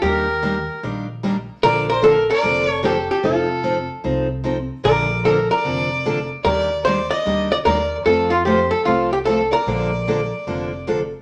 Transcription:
0.02 upright bass D#2, steel-string acoustic guitar D#3 G3 A#3 D4 G4, hollow-body jazz guitar G4, fiddle A#4
0.43 steel-string acoustic guitar D#3 G3 A#3 D4 G4
0.83 upright bass A#1, steel-string acoustic guitar D#3 G3 A#3 D4 G4
1.23 steel-string acoustic guitar D#3 G3 A#3 D4 G4
1.63 upright bass A#1, steel-string acoustic guitar D3 F3 A#3 D4 A4, hollow-body jazz guitar A#4, fiddle D5
1.90 hollow-body jazz guitar A#4, fiddle C5
2.02 steel-string acoustic guitar D3 F3 A#3 D4 A4, hollow-body jazz guitar A4, fiddle A#4
2.30 hollow-body jazz guitar A#4, fiddle D5
2.43 upright bass F1, steel-string acoustic guitar D3 F3 A#3 D4 A4
2.68 hollow-body jazz guitar A4, fiddle C#5
2.83 steel-string acoustic guitar D3 F3 A#3 D4 A4, hollow-body jazz guitar G4, fiddle A4
3.11 hollow-body jazz guitar G4, fiddle A4
3.23 upright bass F1, steel-string acoustic guitar F3 C4 D#4 A4, hollow-body jazz guitar F4, fiddle A4
3.63 steel-string acoustic guitar F3 C4 D#4 A4
4.04 upright bass C2, steel-string acoustic guitar F3 C4 D#4 A4
4.44 steel-string acoustic guitar F3 C4 D#4 A4
4.84 upright bass A#1, steel-string acoustic guitar D3 F3 A#3 D4 A4, hollow-body jazz guitar A#4, fiddle D5
5.25 steel-string acoustic guitar D3 F3 A#3 D4 A4, hollow-body jazz guitar A4, fiddle A#4
5.51 hollow-body jazz guitar A#4, fiddle D5
5.64 upright bass F1, steel-string acoustic guitar D3 F3 A#3 D4 A4
6.05 steel-string acoustic guitar D3 F3 A#3 D4 A4
6.44 upright bass D#2, steel-string acoustic guitar D#3 G3 A#3 D4 G4, hollow-body jazz guitar A#4, fiddle D5
6.85 steel-string acoustic guitar D#3 G3 A#3 D4 G4, hollow-body jazz guitar C5, fiddle D5
7.11 hollow-body jazz guitar D5, fiddle D#5
7.26 upright bass D2, steel-string acoustic guitar D#3 G3 A#3 D4 G4
7.50 hollow-body jazz guitar D5, fiddle D#5
7.64 upright bass D#2, steel-string acoustic guitar D#3 G3 A#3 D4 G4, hollow-body jazz guitar A#4, fiddle D5
8.04 upright bass F2, steel-string acoustic guitar F3 A3 C4 F4 A4, fiddle A4, hollow-body jazz guitar A4
8.30 hollow-body jazz guitar F4, fiddle F4
8.45 steel-string acoustic guitar F3 A3 C4 F4 A4, hollow-body jazz guitar G4, fiddle C5
8.71 hollow-body jazz guitar A4, fiddle A4
8.85 upright bass C2, steel-string acoustic guitar F3 A3 C4 F4 A4, fiddle F4, hollow-body jazz guitar F4
9.10 fiddle G4, hollow-body jazz guitar G4
9.24 steel-string acoustic guitar F3 A3 C4 F4 A4, fiddle A4, hollow-body jazz guitar A4
9.51 hollow-body jazz guitar A#4, fiddle D5
9.66 upright bass A#1, steel-string acoustic guitar D3 F3 A#3 D4 A4
10.07 steel-string acoustic guitar D3 F3 A#3 D4 A4
10.47 upright bass F1, steel-string acoustic guitar D3 F3 A#3 D4 A4
10.87 steel-string acoustic guitar D3 F3 A#3 D4 A4

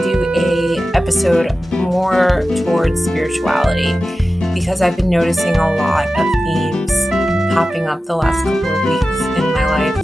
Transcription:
Already playing: clarinet B4
0.14 upright bass E2, kick
0.36 nylon-string guitar G3 B3 E4 G4, snare
0.46 snare
0.53 upright bass B1, snare
0.66 snare
0.77 nylon-string guitar G3 B3 E4 G4, clarinet A4, snare
0.86 snare
0.94 upright bass E2, clarinet G4, kick
1.14 nylon-string guitar G3 B3 E4 G4, snare
1.24 snare
1.31 nylon-string guitar G3 B3 E4 G4, snare
1.49 upright bass E2, kick
1.62 snare
1.71 nylon-string guitar G3 B3 E4 G4, snare
1.90 upright bass B1, snare
2.01 snare
2.11 nylon-string guitar G3 B3 E4 G4, snare
2.21 snare
2.29 upright bass E2, kick
2.40 snare
2.48 nylon-string guitar G3 B3 E4 G4, snare
2.58 snare
2.65 nylon-string guitar G3 B3 E4 G4, clarinet F4, snare
2.76 snare
2.84 upright bass F2, kick
3.05 nylon-string guitar A3 C4 F4 A4, snare
3.15 snare
3.24 upright bass C2, snare
3.35 snare
3.45 nylon-string guitar A3 C4 F4 A4, clarinet D5, snare
3.55 snare
3.64 upright bass F2, clarinet C5, kick
3.83 nylon-string guitar A3 C4 F4 A4, snare
4.01 nylon-string guitar A3 C4 F4 A4, snare
4.19 upright bass F2, kick
4.41 nylon-string guitar A3 C4 F4 A4, snare
4.51 snare
4.60 upright bass C2, snare
4.71 snare
4.81 nylon-string guitar A3 C4 F4 A4, snare
4.90 snare
5.00 upright bass F2, kick
5.19 nylon-string guitar A3 C4 F4 A4, snare
5.28 snare
5.37 nylon-string guitar A3 C4 F4 A4, clarinet D5
5.54 upright bass G2, kick
5.76 nylon-string guitar G3 B3 D4 G4, snare
5.86 snare
5.94 upright bass D2, snare
6.05 snare
6.15 nylon-string guitar G3 B3 D4 G4, clarinet B5, snare
6.25 snare
6.34 upright bass G2, clarinet A5, kick
6.54 nylon-string guitar G3 B3 D4 G4, snare
6.71 nylon-string guitar G3 B3 D4 G4, snare
6.88 upright bass C2, clarinet D5, kick
7.11 nylon-string guitar G3 C4 E4 G4, clarinet E5, snare
7.19 snare
7.28 upright bass G2, snare
7.39 snare
7.49 nylon-string guitar G3 C4 E4 G4, snare
7.58 snare
7.70 clarinet D5
8.22 upright bass C2, clarinet E4, accordion E5, kick
8.33 snare
8.44 nylon-string guitar G3 C4 E4 G4, clarinet G4, accordion G5, snare
8.53 snare
8.61 upright bass G2, clarinet C5, accordion C6, snare
8.74 snare
8.82 nylon-string guitar G3 C4 E4 G4, clarinet B4, accordion B5, snare
8.93 snare
9.01 upright bass C2, clarinet A4, accordion A5, kick
9.12 snare
9.19 nylon-string guitar G3 C4 E4 G4, accordion A5, snare
9.24 clarinet A4
9.30 snare
9.36 nylon-string guitar G3 C4 E4 G4, snare
9.41 clarinet B4, accordion B5
9.47 snare
9.55 upright bass C2, clarinet C5, accordion C6, kick
9.67 snare
9.76 nylon-string guitar G3 C4 E4 G4, clarinet A4, accordion A5
9.86 snare
9.94 upright bass G2, clarinet G4, accordion G5, snare

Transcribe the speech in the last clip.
do a episode more towards spirituality because I've been noticing a lot of themes popping up the last couple of weeks in my life